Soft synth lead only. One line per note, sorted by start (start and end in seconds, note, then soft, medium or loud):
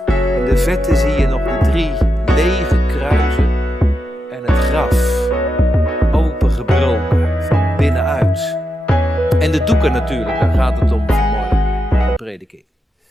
0.10 0.38 C#5 loud
0.37 0.66 B4 medium
0.64 1.20 C#5 loud
1.19 2.01 E5 loud
4.50 4.75 C#5 loud
4.77 5.34 B4 loud
5.32 5.49 C#5 loud
5.47 6.42 D#5 loud
6.70 6.99 C#5 loud
6.97 7.24 B4 medium
7.25 7.76 D#5 loud
7.80 8.58 E5 loud
8.90 9.19 C#5 loud
9.18 9.60 B4 loud
9.60 9.89 D#5 loud
9.88 10.02 F#5 loud
10.00 10.82 E5 loud
11.10 11.40 G#5 loud
11.38 11.65 F#5 loud
11.65 11.78 F#5 loud
11.93 12.10 D#5 loud
12.08 12.17 B4 medium